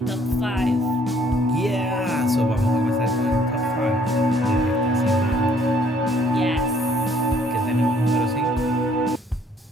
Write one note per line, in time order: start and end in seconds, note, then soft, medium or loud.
0.00 9.15 B2 medium
0.00 9.15 B3 medium
0.00 9.15 D#4 medium
0.00 0.22 F#4 medium
0.35 9.15 A5 medium
1.11 2.37 C#6 medium
1.51 8.10 C#5 medium
1.92 5.29 B5 medium
2.12 5.50 C#5 medium
3.63 6.53 C#4 medium
4.41 7.52 B3 medium
5.22 9.12 G#3 medium
7.88 9.15 B4 medium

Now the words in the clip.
top 5. Yeah, so vamos a comenzar con el top 5 de esta semana. Yes. ¿Qué tenemos número 5?